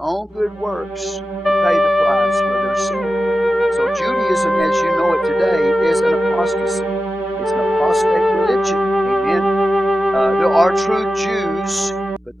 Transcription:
0, 0, Header, 1, 3, 480
1, 0, Start_track
1, 0, Key_signature, -2, "minor"
1, 0, Tempo, 500000
1, 11677, End_track
2, 0, Start_track
2, 0, Title_t, "Duduk"
2, 0, Program_c, 0, 69
2, 1394, Note_on_c, 0, 74, 87
2, 2819, Note_on_c, 0, 72, 45
2, 2834, Note_off_c, 0, 74, 0
2, 2909, Note_on_c, 0, 70, 78
2, 2923, Note_off_c, 0, 72, 0
2, 3732, Note_on_c, 0, 74, 51
2, 3746, Note_off_c, 0, 70, 0
2, 3827, Note_on_c, 0, 72, 72
2, 3841, Note_off_c, 0, 74, 0
2, 5013, Note_off_c, 0, 72, 0
2, 5019, Note_on_c, 0, 70, 82
2, 6787, Note_off_c, 0, 70, 0
2, 7128, Note_on_c, 0, 69, 78
2, 8147, Note_on_c, 0, 67, 65
2, 8162, Note_off_c, 0, 69, 0
2, 11677, Note_off_c, 0, 67, 0
2, 11677, End_track
3, 0, Start_track
3, 0, Title_t, "String section"
3, 0, Program_c, 1, 48
3, 320, Note_on_c, 1, 55, 32
3, 11677, Note_off_c, 1, 55, 0
3, 11677, End_track
0, 0, End_of_file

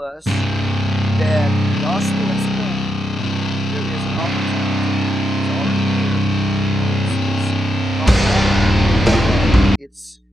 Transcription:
0, 0, Header, 1, 5, 480
1, 0, Start_track
1, 0, Tempo, 975610
1, 127, Time_signature, 4, 2, 24, 8
1, 4799, End_track
2, 0, Start_track
2, 0, Title_t, "Synth drone"
2, 0, Program_c, 0, 95
2, 3978, Note_on_c, 0, 48, 74
2, 3980, Note_on_c, 0, 55, 69
2, 3980, Note_on_c, 0, 62, 85
2, 4799, Note_off_c, 0, 48, 0
2, 4799, Note_off_c, 0, 55, 0
2, 4799, Note_off_c, 0, 62, 0
2, 4799, End_track
3, 0, Start_track
3, 0, Title_t, "Distorted electric guitar"
3, 0, Program_c, 1, 30
3, 130, Note_on_c, 1, 36, 83
3, 134, Note_on_c, 1, 43, 95
3, 140, Note_on_c, 1, 48, 94
3, 837, Note_off_c, 1, 43, 0
3, 849, Note_off_c, 1, 48, 0
3, 851, Note_on_c, 1, 48, 91
3, 857, Note_on_c, 1, 43, 79
3, 861, Note_off_c, 1, 36, 0
3, 863, Note_on_c, 1, 36, 71
3, 1560, Note_off_c, 1, 43, 0
3, 1570, Note_off_c, 1, 36, 0
3, 1572, Note_on_c, 1, 36, 70
3, 1576, Note_on_c, 1, 43, 72
3, 1584, Note_off_c, 1, 48, 0
3, 1586, Note_on_c, 1, 48, 86
3, 2039, Note_off_c, 1, 43, 0
3, 2053, Note_off_c, 1, 36, 0
3, 2055, Note_on_c, 1, 36, 91
3, 2058, Note_on_c, 1, 43, 90
3, 2059, Note_off_c, 1, 48, 0
3, 2061, Note_on_c, 1, 48, 99
3, 2760, Note_off_c, 1, 36, 0
3, 2761, Note_off_c, 1, 43, 0
3, 2763, Note_off_c, 1, 48, 0
3, 2772, Note_on_c, 1, 48, 88
3, 2777, Note_on_c, 1, 43, 85
3, 2783, Note_on_c, 1, 36, 75
3, 3478, Note_off_c, 1, 48, 0
3, 3480, Note_off_c, 1, 43, 0
3, 3484, Note_off_c, 1, 36, 0
3, 3491, Note_on_c, 1, 36, 74
3, 3497, Note_on_c, 1, 43, 71
3, 3499, Note_on_c, 1, 48, 81
3, 3957, Note_off_c, 1, 36, 0
3, 3960, Note_off_c, 1, 43, 0
3, 3961, Note_off_c, 1, 48, 0
3, 3970, Note_on_c, 1, 36, 99
3, 3978, Note_on_c, 1, 43, 101
3, 3980, Note_on_c, 1, 48, 94
3, 4680, Note_off_c, 1, 43, 0
3, 4683, Note_off_c, 1, 48, 0
3, 4685, Note_on_c, 1, 48, 95
3, 4689, Note_on_c, 1, 43, 83
3, 4692, Note_off_c, 1, 36, 0
3, 4694, Note_on_c, 1, 36, 78
3, 4799, Note_off_c, 1, 36, 0
3, 4799, Note_off_c, 1, 43, 0
3, 4799, Note_off_c, 1, 48, 0
3, 4799, End_track
4, 0, Start_track
4, 0, Title_t, "Fingered electric bass"
4, 0, Program_c, 2, 33
4, 3973, Note_on_c, 2, 24, 106
4, 4180, Note_off_c, 2, 24, 0
4, 4206, Note_on_c, 2, 27, 89
4, 4416, Note_off_c, 2, 27, 0
4, 4448, Note_on_c, 2, 27, 92
4, 4799, Note_off_c, 2, 27, 0
4, 4799, End_track
5, 0, Start_track
5, 0, Title_t, "Drums"
5, 3972, Note_on_c, 9, 49, 116
5, 3972, Note_on_c, 9, 57, 67
5, 3974, Note_on_c, 9, 36, 118
5, 4021, Note_off_c, 9, 49, 0
5, 4021, Note_off_c, 9, 57, 0
5, 4024, Note_off_c, 9, 36, 0
5, 4456, Note_on_c, 9, 57, 67
5, 4461, Note_on_c, 9, 38, 110
5, 4506, Note_off_c, 9, 57, 0
5, 4511, Note_off_c, 9, 38, 0
5, 4693, Note_on_c, 9, 36, 91
5, 4742, Note_off_c, 9, 36, 0
5, 4799, End_track
0, 0, End_of_file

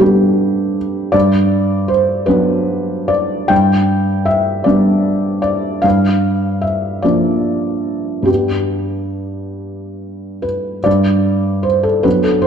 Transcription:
0, 0, Header, 1, 2, 480
1, 0, Start_track
1, 0, Key_signature, 1, "major"
1, 0, Tempo, 757576
1, 723, Time_signature, 6, 3, 24, 8
1, 1205, Tempo, 803213
1, 2165, Tempo, 782269
1, 4085, Tempo, 821918
1, 5045, Tempo, 859599
1, 6485, Tempo, 789474
1, 7461, End_track
2, 0, Start_track
2, 0, Title_t, "Felt piano"
2, 0, Program_c, 0, 0
2, 0, Control_c, 0, 64, 127
2, 0, Note_on_c, 0, 43, 52
2, 0, Note_on_c, 0, 67, 61
2, 0, Note_on_c, 0, 69, 60
2, 0, Note_on_c, 0, 71, 69
2, 3, Note_on_c, 0, 55, 38
2, 8, Note_on_c, 0, 59, 39
2, 8, Note_on_c, 0, 62, 42
2, 476, Note_off_c, 0, 67, 0
2, 697, Note_off_c, 0, 55, 0
2, 699, Note_off_c, 0, 59, 0
2, 699, Note_off_c, 0, 62, 0
2, 709, Note_on_c, 0, 74, 75
2, 721, Note_off_c, 0, 43, 0
2, 721, Note_on_c, 0, 43, 54
2, 735, Control_c, 0, 64, 0
2, 736, Note_off_c, 0, 69, 0
2, 738, Note_off_c, 0, 71, 0
2, 825, Control_c, 0, 64, 127
2, 1192, Note_on_c, 0, 72, 61
2, 1198, Note_off_c, 0, 74, 0
2, 1413, Note_off_c, 0, 43, 0
2, 1419, Note_on_c, 0, 71, 71
2, 1429, Note_off_c, 0, 72, 0
2, 1431, Note_on_c, 0, 54, 40
2, 1432, Note_on_c, 0, 59, 38
2, 1434, Note_on_c, 0, 62, 43
2, 1909, Note_on_c, 0, 74, 63
2, 1915, Note_off_c, 0, 71, 0
2, 2140, Note_off_c, 0, 54, 0
2, 2140, Note_off_c, 0, 59, 0
2, 2141, Note_off_c, 0, 62, 0
2, 2149, Note_on_c, 0, 79, 77
2, 2157, Note_on_c, 0, 43, 52
2, 2159, Note_off_c, 0, 74, 0
2, 2176, Control_c, 0, 64, 0
2, 2285, Control_c, 0, 64, 127
2, 2623, Note_on_c, 0, 76, 69
2, 2633, Note_off_c, 0, 79, 0
2, 2853, Note_off_c, 0, 43, 0
2, 2860, Note_on_c, 0, 74, 57
2, 2869, Note_off_c, 0, 76, 0
2, 2872, Note_on_c, 0, 55, 36
2, 2872, Note_on_c, 0, 59, 36
2, 2875, Note_on_c, 0, 62, 38
2, 3328, Note_off_c, 0, 74, 0
2, 3338, Note_on_c, 0, 74, 63
2, 3569, Note_off_c, 0, 55, 0
2, 3569, Note_off_c, 0, 59, 0
2, 3571, Note_off_c, 0, 62, 0
2, 3582, Note_on_c, 0, 77, 76
2, 3588, Note_off_c, 0, 74, 0
2, 3594, Note_on_c, 0, 43, 46
2, 3609, Control_c, 0, 64, 0
2, 3712, Control_c, 0, 64, 127
2, 4071, Note_on_c, 0, 76, 53
2, 4079, Note_off_c, 0, 77, 0
2, 4301, Note_off_c, 0, 43, 0
2, 4311, Note_on_c, 0, 74, 57
2, 4316, Note_off_c, 0, 76, 0
2, 4320, Note_on_c, 0, 53, 32
2, 4321, Note_on_c, 0, 58, 35
2, 4325, Note_on_c, 0, 62, 36
2, 5012, Note_on_c, 0, 43, 39
2, 5018, Note_on_c, 0, 55, 27
2, 5022, Note_off_c, 0, 53, 0
2, 5023, Note_off_c, 0, 58, 0
2, 5025, Note_off_c, 0, 62, 0
2, 5026, Note_on_c, 0, 59, 29
2, 5029, Note_on_c, 0, 67, 51
2, 5034, Note_on_c, 0, 62, 28
2, 5041, Note_off_c, 0, 74, 0
2, 5058, Control_c, 0, 64, 0
2, 5149, Control_c, 0, 64, 127
2, 6241, Note_on_c, 0, 71, 49
2, 6243, Note_off_c, 0, 67, 0
2, 6448, Note_off_c, 0, 43, 0
2, 6450, Note_off_c, 0, 55, 0
2, 6454, Note_off_c, 0, 59, 0
2, 6458, Note_off_c, 0, 62, 0
2, 6472, Note_on_c, 0, 74, 64
2, 6481, Note_off_c, 0, 71, 0
2, 6483, Note_on_c, 0, 43, 51
2, 6497, Control_c, 0, 64, 0
2, 6581, Control_c, 0, 64, 127
2, 6953, Note_on_c, 0, 72, 59
2, 6961, Note_off_c, 0, 74, 0
2, 7077, Note_on_c, 0, 69, 59
2, 7081, Note_off_c, 0, 72, 0
2, 7185, Note_off_c, 0, 43, 0
2, 7198, Note_on_c, 0, 71, 69
2, 7203, Note_off_c, 0, 69, 0
2, 7207, Note_on_c, 0, 54, 37
2, 7207, Note_on_c, 0, 59, 37
2, 7210, Note_on_c, 0, 62, 36
2, 7221, Control_c, 0, 64, 0
2, 7306, Control_c, 0, 64, 127
2, 7320, Note_on_c, 0, 69, 52
2, 7323, Note_off_c, 0, 71, 0
2, 7432, Note_on_c, 0, 72, 70
2, 7443, Note_off_c, 0, 69, 0
2, 7461, Note_off_c, 0, 54, 0
2, 7461, Note_off_c, 0, 59, 0
2, 7461, Note_off_c, 0, 62, 0
2, 7461, Note_off_c, 0, 72, 0
2, 7461, End_track
0, 0, End_of_file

